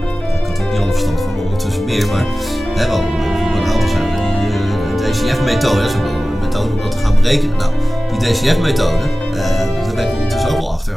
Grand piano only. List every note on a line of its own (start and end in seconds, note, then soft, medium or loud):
0.02 0.13 F4 medium
0.21 0.32 E4 medium
0.40 0.51 F4 medium
0.59 0.70 G4 medium
0.78 0.89 F4 medium
0.96 1.07 D4 medium
1.15 1.26 C4 medium
1.33 1.45 D4 medium
1.52 1.63 C4 medium
1.71 1.82 D4 medium
1.90 2.01 D4 medium
2.09 2.20 C4 medium
2.28 2.39 C4 medium
2.46 2.57 D4 medium
2.65 2.76 F4 medium
2.84 2.95 E4 medium
3.03 3.14 F4 medium
3.21 3.32 G4 medium
3.40 3.51 F4 medium
3.59 3.70 D4 medium
3.77 3.88 C4 medium
3.96 4.07 D4 medium
4.15 4.26 C4 medium
4.34 4.45 D4 medium
4.52 4.63 D4 medium
4.70 4.82 C4 medium
4.89 5.00 C4 medium
5.08 5.19 D4 medium
5.28 5.39 F4 medium
5.46 5.57 E4 medium
5.65 5.76 F4 medium
5.84 5.95 G4 medium
6.03 6.14 F4 medium
6.22 6.33 D4 medium
6.41 6.52 C4 medium
6.60 6.71 D4 medium
6.79 6.89 C4 medium
6.97 7.08 D4 medium
7.16 7.27 D4 medium
7.35 7.46 D4 medium
7.54 7.64 C4 medium
7.72 7.83 D4 medium
7.91 8.01 E4 medium
8.10 8.20 C4 medium
8.28 8.39 C4 medium
8.47 8.57 C4 medium
8.66 8.76 G4 medium
8.84 8.95 E4 medium
9.03 9.13 D4 medium
9.21 9.32 D4 medium
9.40 9.51 C4 medium
9.58 9.69 E4 medium
9.77 9.88 F4 medium
9.95 10.06 E4 medium
10.14 10.25 D4 medium
10.33 10.44 E4 medium
10.52 10.62 E4 medium